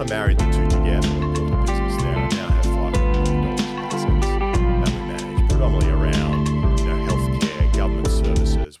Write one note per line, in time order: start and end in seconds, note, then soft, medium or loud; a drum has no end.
0.00 0.33 D3 medium
0.00 0.33 C4 loud
0.00 0.33 E4 medium
0.00 0.33 G4 medium
0.00 0.37 G4 medium
0.00 0.34 A4 loud
0.00 0.37 E5 medium
0.00 0.37 G5 medium
0.00 0.37 A5 medium
0.07 closed hi-hat medium
0.07 maracas medium
0.27 kick medium
0.37 1.50 D2 loud
0.37 0.68 D3 loud
0.37 0.68 A3 loud
0.37 1.64 A3 medium
0.37 0.69 C4 medium
0.37 0.69 F4 loud
0.37 1.63 A4 medium
0.37 8.02 A4 medium
0.37 2.93 D5 medium
0.37 5.46 F5 medium
0.37 2.93 C6 medium
0.37 kick loud
0.37 closed hi-hat loud
0.37 maracas medium
0.70 1.46 D3 medium
0.70 1.46 A3 medium
0.70 1.47 C4 medium
0.70 1.47 F4 loud
0.70 kick loud
0.70 closed hi-hat medium
0.70 maracas medium
1.02 snare loud
1.02 closed hi-hat medium
1.02 maracas medium
1.22 high woodblock medium
1.35 closed hi-hat medium
1.35 high woodblock medium
1.35 maracas medium
1.52 1.63 C2 medium
1.52 2.54 D3 medium
1.52 2.55 A3 medium
1.52 2.55 C4 medium
1.52 2.56 F4 loud
1.52 kick medium
1.67 2.15 G3 medium
1.67 2.15 G4 medium
1.67 closed hi-hat loud
1.67 maracas medium
1.98 2.23 C2 loud
1.98 closed hi-hat medium
1.98 high woodblock medium
1.98 maracas soft
2.16 2.29 A3 medium
2.16 2.29 A4 medium
2.31 snare loud
2.31 closed hi-hat loud
2.31 maracas medium
2.49 kick medium
2.63 2.92 D3 medium
2.63 2.93 A3 medium
2.63 2.93 C4 medium
2.63 2.94 F4 medium
2.63 closed hi-hat medium
2.63 maracas soft
2.93 3.44 D2 loud
2.93 3.83 D3 medium
2.93 3.83 G3 medium
2.93 3.84 B3 medium
2.93 4.18 B3 medium
2.93 3.84 F4 loud
2.93 4.18 B4 loud
2.93 5.47 G5 medium
2.93 5.47 B5 medium
2.93 kick loud
2.93 closed hi-hat medium
2.93 maracas medium
3.14 snare soft
3.26 closed hi-hat medium
3.26 maracas medium
3.57 snare loud
3.57 closed hi-hat medium
3.57 maracas medium
3.77 high woodblock medium
3.90 4.37 D3 loud
3.90 4.37 G3 medium
3.90 4.37 B3 medium
3.90 4.38 F4 loud
3.90 closed hi-hat medium
3.90 high woodblock medium
3.90 maracas medium
4.08 4.19 D2 loud
4.08 kick medium
4.22 4.39 G3 medium
4.22 4.39 G4 medium
4.22 closed hi-hat medium
4.22 maracas medium
4.41 4.53 G3 medium
4.41 4.53 G4 medium
4.53 4.93 B1 loud
4.53 5.43 D3 medium
4.53 4.83 F3 medium
4.53 5.43 G3 medium
4.53 5.44 B3 medium
4.53 4.82 F4 medium
4.53 5.44 F4 loud
4.53 kick medium
4.53 closed hi-hat medium
4.53 high woodblock medium
4.53 maracas medium
4.86 snare loud
4.86 closed hi-hat loud
4.86 maracas medium
5.18 closed hi-hat medium
5.18 maracas soft
5.37 kick medium
5.49 6.60 D2 loud
5.49 5.79 D3 loud
5.49 5.80 A3 medium
5.49 5.80 E4 medium
5.49 5.80 G4 loud
5.49 8.03 D5 medium
5.49 8.03 E5 medium
5.49 8.03 C6 loud
5.49 kick loud
5.49 closed hi-hat loud
5.49 maracas medium
5.81 6.57 D3 loud
5.81 6.57 A3 medium
5.81 6.57 E4 medium
5.81 6.58 G4 loud
5.81 kick loud
5.81 closed hi-hat medium
5.81 maracas medium
6.13 snare loud
6.13 closed hi-hat medium
6.13 maracas medium
6.33 high woodblock medium
6.46 closed hi-hat medium
6.46 high woodblock medium
6.46 maracas medium
6.63 6.74 C2 loud
6.63 7.65 D3 medium
6.63 7.65 A3 medium
6.63 7.66 E4 medium
6.63 7.66 G4 loud
6.63 kick medium
6.77 closed hi-hat medium
6.77 maracas medium
7.09 7.34 C2 medium
7.09 closed hi-hat medium
7.09 high woodblock medium
7.09 maracas soft
7.41 snare loud
7.41 closed hi-hat loud
7.41 maracas medium
7.60 kick medium
7.72 8.02 D3 medium
7.72 8.03 A3 medium
7.72 8.03 E4 medium
7.72 8.04 G4 medium
7.72 closed hi-hat medium
7.72 maracas soft
8.03 8.54 D2 loud
8.03 8.65 D3 loud
8.03 8.65 C4 medium
8.03 8.65 E4 medium
8.03 8.65 G4 loud
8.03 8.65 G4 medium
8.03 8.65 A4 loud
8.03 8.65 E5 medium
8.03 8.65 G5 medium
8.03 8.65 A5 medium
8.03 kick loud
8.03 closed hi-hat loud
8.03 maracas medium
8.24 snare soft
8.36 kick loud
8.36 closed hi-hat medium
8.36 maracas medium